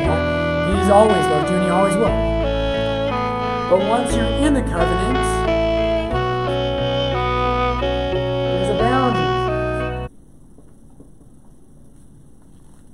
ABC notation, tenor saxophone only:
X:1
M:6/8
L:1/8
Q:3/8=60
K:A
V:1 name="Tenor saxophone"
D2 F F D2 | E C2 B,2 C | C z F F E2 | F C2 B,2 C |
C2 F F ^D z |]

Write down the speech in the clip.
that. He's always loved you and He always will. But once you're in the covenant, there's a boundary.